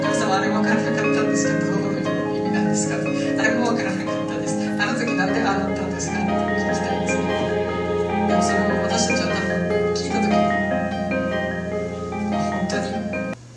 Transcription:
0.00 5.15 G#2 medium
0.00 0.30 C#4 medium
0.00 1.01 D#4 medium
0.00 1.01 C#5 medium
0.00 0.19 D#5 medium
0.00 0.30 C6 medium
0.04 0.18 C#5 medium
0.24 0.38 C#5 medium
0.24 0.50 G#5 medium
0.44 0.70 G#3 medium
0.44 0.70 C4 medium
0.44 0.58 C#5 medium
0.63 0.90 D#3 medium
0.63 0.79 C#5 soft
0.63 0.90 D#5 medium
0.84 1.11 C#4 medium
0.84 0.99 C#5 soft
1.04 1.31 C#4 medium
1.04 1.31 G#4 medium
1.04 1.24 C#5 medium
1.04 1.19 D#6 medium
1.25 1.51 D#5 medium
1.44 1.71 D#3 medium
1.44 1.71 C5 medium
1.65 1.91 C5 medium
1.85 2.11 G#4 medium
2.05 2.31 C#4 medium
2.05 2.20 D#5 medium
2.05 2.31 C6 medium
2.25 2.52 G#5 medium
2.45 2.72 G#3 medium
2.45 2.71 C4 medium
2.65 2.92 D#3 medium
2.65 2.92 D#5 medium
2.86 3.12 C#4 medium
3.06 3.32 C#4 medium
3.06 3.32 G#4 medium
3.06 3.32 C#5 medium
3.06 3.21 D#6 medium
3.25 3.52 D#5 medium
3.46 3.72 D#3 medium
3.46 3.72 C5 medium
3.66 3.92 C5 medium
3.86 4.13 G#4 medium
4.06 4.33 C#4 medium
4.06 4.22 D#5 medium
4.06 4.33 C6 medium
4.27 4.53 G#5 medium
4.47 4.73 G#3 medium
4.47 4.73 C4 medium
4.67 4.93 D#3 medium
4.67 4.93 D#5 medium
4.88 5.13 C#4 medium
5.07 5.33 C#4 medium
5.07 5.33 G#4 medium
5.07 5.33 C#5 medium
5.07 5.22 D#6 medium
5.27 13.21 F2 medium
5.27 9.06 D#4 medium
5.27 5.54 G4 medium
5.27 5.41 G#4 soft
5.27 9.06 G#4 medium
5.27 5.54 D#5 medium
5.27 5.43 C6 medium
5.47 5.74 F3 medium
5.47 5.62 G#4 medium
5.67 5.94 G#4 medium
5.67 5.82 G#4 medium
5.67 5.94 G#4 medium
5.87 6.02 G#4 medium
6.08 6.34 G#3 medium
6.08 6.34 G4 medium
6.08 6.22 G#4 medium
6.08 6.34 G5 medium
6.27 6.54 D#4 medium
6.27 6.42 G#4 medium
6.27 6.43 D#5 medium
6.27 6.54 F5 medium
6.47 6.74 G3 medium
6.47 6.62 G#4 medium
6.68 6.95 F3 medium
6.68 6.95 C4 medium
6.68 6.82 G#4 medium
6.68 6.94 D#5 medium
6.88 7.02 G#4 medium
6.88 7.04 G5 medium
7.08 7.35 C4 medium
7.08 7.35 D#4 medium
7.08 7.23 G#4 medium
7.08 7.28 C5 medium
7.29 7.55 G4 medium
7.29 7.43 G#4 medium
7.29 7.55 D#5 medium
7.29 7.44 C6 medium
7.49 7.75 F3 medium
7.49 7.63 G#4 medium
7.68 7.95 G#4 medium
7.68 7.83 G#4 medium
7.89 8.03 G#4 medium
8.09 8.36 G#3 medium
8.09 8.36 G4 medium
8.09 8.23 G#4 medium
8.09 8.29 G5 medium
8.29 8.55 D#4 loud
8.29 8.44 G#4 medium
8.29 8.45 D#5 medium
8.29 8.56 F5 medium
8.49 8.76 G3 medium
8.49 8.64 G#4 medium
8.70 8.96 F3 medium
8.70 8.96 C4 medium
8.70 8.84 G#4 soft
8.70 8.96 D#5 medium
8.90 9.04 G#4 soft
8.90 9.05 G5 loud
9.10 9.36 C4 loud
9.10 9.36 D#4 medium
9.10 9.36 C5 medium
9.30 9.56 G4 medium
9.30 9.56 D#5 loud
9.30 9.45 C6 medium
9.50 9.76 F3 medium
9.70 9.96 G#4 medium
9.70 9.96 G#4 loud
10.10 10.37 G#3 medium
10.10 10.37 G4 medium
10.10 10.30 G5 medium
10.30 10.57 D#4 medium
10.30 10.46 D#5 loud
10.30 10.57 F5 medium
10.50 10.77 G3 medium
10.71 10.97 F3 medium
10.71 10.97 C4 medium
10.71 10.97 D#5 medium
10.91 11.06 G5 medium
11.11 11.37 C4 medium
11.11 11.37 D#4 medium
11.11 11.38 C5 medium
11.31 11.57 G4 medium
11.31 11.58 D#5 medium
11.31 11.47 C6 medium
11.51 11.78 F3 medium
11.72 11.98 G#4 medium
12.12 12.38 G#3 medium
12.12 12.38 G4 medium
12.12 12.32 G5 medium
12.32 12.58 D#4 medium
12.32 12.47 D#5 medium
12.32 12.58 F5 medium
12.52 12.78 G3 medium
12.72 12.98 F3 medium
12.72 12.99 C4 medium
12.72 12.98 D#5 medium
12.92 13.08 G5 medium
13.13 13.34 C4 medium
13.13 13.34 D#4 medium
13.13 13.34 C5 medium

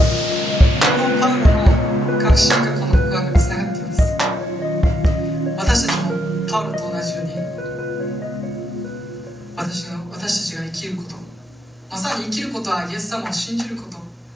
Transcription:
0.00 3.32 C#3 medium
0.00 3.32 G#3 medium
0.00 3.32 B3 medium
0.00 6.69 F4 medium
0.00 0.57 D#5 loud
0.00 downlifter medium
0.61 0.81 C#5 medium
0.61 kick medium
0.82 1.01 B4 medium
0.82 clap loud
1.02 1.23 B4 medium
1.24 1.44 C#5 medium
1.45 1.65 D#5 medium
1.45 kick loud
1.66 2.06 C#5 loud
1.66 kick loud
2.08 2.48 B4 medium
2.30 kick medium
2.51 2.91 C#5 loud
2.51 clap loud
2.93 3.14 B4 medium
2.93 kick medium
3.14 3.34 C#5 medium
3.35 6.70 D#3 medium
3.35 6.70 F#3 medium
3.35 6.70 C#4 medium
3.35 3.95 F5 loud
3.35 kick loud
3.99 4.19 D#5 medium
3.99 kick medium
4.20 4.40 C#5 medium
4.20 clap loud
4.41 4.61 C#5 medium
4.62 4.82 D#5 medium
4.83 5.04 F5 medium
4.83 kick medium
5.05 5.44 D#5 medium
5.05 kick loud
5.46 6.06 C#5 medium
5.68 kick medium
5.68 open hi-hat medium
5.89 clap loud
5.89 hi-hat pedal medium
6.10 6.70 A#4 medium
6.73 10.08 C#3 medium
6.73 10.08 G#3 medium
6.73 10.08 B3 medium
6.73 13.46 F4 medium
6.73 7.33 D#5 loud
7.37 7.57 C#5 medium
7.58 7.77 B4 medium
7.79 7.99 B4 medium
8.00 8.20 C#5 medium
8.22 8.42 D#5 medium
8.43 8.83 C#5 medium
8.84 9.24 B4 medium
9.27 9.67 C#5 medium
9.70 9.90 B4 medium
9.90 10.10 C#5 medium
10.11 13.46 D#3 medium
10.11 13.46 F#3 medium
10.11 13.46 C#4 medium
10.11 10.71 F5 loud
10.75 10.95 D#5 medium
10.96 11.16 C#5 medium
11.17 11.37 C#5 medium
11.38 11.58 D#5 medium
11.60 11.80 F5 medium
11.81 12.21 D#5 medium
12.23 12.82 C#5 medium
12.86 13.46 A#4 medium

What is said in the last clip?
このパウロの確信がこの告白につながっています。私たちもパウロと同じように私が私たちが生きること。まさに生きることはイエス様を信じること。